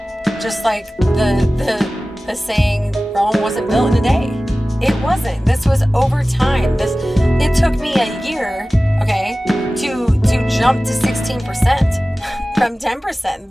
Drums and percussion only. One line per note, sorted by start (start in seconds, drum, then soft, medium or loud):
0.08 shaker soft
0.25 finger snap medium
0.25 snare loud
0.25 closed hi-hat medium
0.25 shaker medium
0.63 open hi-hat soft
0.63 shaker medium
0.84 shaker soft
1.01 kick loud
1.01 closed hi-hat medium
1.01 shaker medium
1.40 kick medium
1.40 closed hi-hat medium
1.40 shaker soft
1.63 shaker soft
1.78 finger snap medium
1.78 snare loud
1.78 closed hi-hat medium
1.78 shaker medium
2.17 closed hi-hat medium
2.17 shaker medium
2.55 kick medium
2.55 closed hi-hat medium
2.55 shaker medium
2.93 closed hi-hat medium
2.93 shaker soft
3.16 shaker soft
3.32 finger snap medium
3.32 snare loud
3.32 closed hi-hat medium
3.32 shaker medium
3.70 open hi-hat soft
3.70 shaker medium
3.91 kick medium
3.91 shaker soft
4.09 kick loud
4.09 closed hi-hat medium
4.09 shaker medium
4.47 closed hi-hat medium
4.47 shaker soft
4.69 shaker medium
4.86 finger snap medium
4.86 snare medium
4.86 closed hi-hat medium
4.86 shaker medium
5.10 snare soft
5.25 closed hi-hat medium
5.25 shaker medium
5.46 kick loud
5.46 shaker medium
5.62 closed hi-hat medium
5.62 shaker medium
5.66 kick medium
6.01 closed hi-hat medium
6.01 shaker soft
6.23 shaker soft
6.40 finger snap medium
6.40 snare loud
6.40 closed hi-hat medium
6.40 shaker medium
6.78 closed hi-hat medium
6.78 shaker soft
6.99 shaker soft
7.17 kick loud
7.17 closed hi-hat medium
7.17 shaker medium
7.55 kick medium
7.55 closed hi-hat medium
7.55 shaker soft
7.78 shaker soft
7.93 finger snap medium
7.93 snare loud
7.93 closed hi-hat medium
7.93 shaker medium
8.32 closed hi-hat medium
8.32 shaker soft
8.70 kick medium
8.70 closed hi-hat medium
8.70 shaker medium
9.09 closed hi-hat medium
9.09 shaker soft
9.31 shaker soft
9.47 finger snap medium
9.47 snare loud
9.47 closed hi-hat medium
9.47 shaker medium
9.86 open hi-hat soft
9.86 shaker medium
10.07 kick medium
10.07 shaker soft
10.24 kick loud
10.24 closed hi-hat medium
10.63 closed hi-hat medium
11.01 finger snap medium
11.01 snare loud
11.01 closed hi-hat medium
11.40 closed hi-hat medium
11.62 kick medium
11.78 kick medium
11.78 closed hi-hat medium
12.17 closed hi-hat medium
12.55 finger snap medium
12.55 snare loud
12.55 closed hi-hat medium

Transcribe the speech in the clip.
Just like the the the saying Rome wasn't built in a day. It wasn't. This was over time. This it took me a year, okay, to to jump to 16% from 10%.